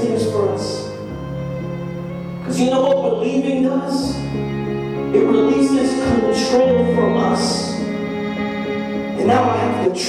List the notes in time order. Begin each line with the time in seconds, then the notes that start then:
Already playing: A#2 D#3 C#4 F#4 A#4 C#5
0.15 G#2 C5
0.61 G#3 F#4 A#4
1.09 C#2 F3 C5
1.60 G#3 F4 G#4
2.09 C#5
2.59 G#3 F4 G#4
3.56 G#3 F4 G#4
4.00 C#2 G#3 G#4
4.34 G#3 F4 G#4
4.67 G#3 F4 G#4
4.95 G#3 C#4 F4 G#4 C#5
5.26 G#3 F4 G#4
5.55 G#3 F4 G#4
5.81 G#3 C4 F4 G#4 C5
6.09 G#3 F4 G#4
6.36 G#3 F4 G#4
6.63 F2 A#3 A#4
6.93 G#3 C#4 G#4
7.21 G#3 C#4 G#4
7.50 G#3 C#4 G#4
7.79 G#3 C#4 G#4
8.06 G#3 C#4 G#4
8.36 G#3 C#4 G#4
8.65 G#3 C#4 G#4
8.95 G#3 C#4 G#4
9.22 G#2 G#3 G#4
9.53 G#3 D#4 G#4